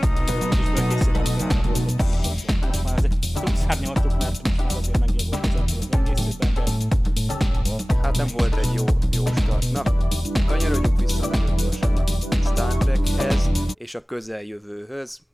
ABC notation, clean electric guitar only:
X:1
M:4/4
L:1/16
Q:"Swing 16ths" 1/4=122
K:Edor
V:1 name="Clean electric guitar"
z2 [B,^DFB]2 z2 [B,DFA]2 z [B,DFA] z2 [B,DFA]2 z2 | [DEG]2 z3 [DEG] z4 z [DEG]3 z2 | [DEG]2 z3 [DEG] z4 z [DEG]3 z2 | [CGA]2 z3 [CGA] z4 z [CGA]3 z2 |
[^DAB]2 z3 [DAB] z4 z [DAB]3 z2 | [EGd]2 z3 [EGd] z4 z [EGd]3 z2 | [EGd]2 z3 [EGd] z4 z [EGd]3 z2 |]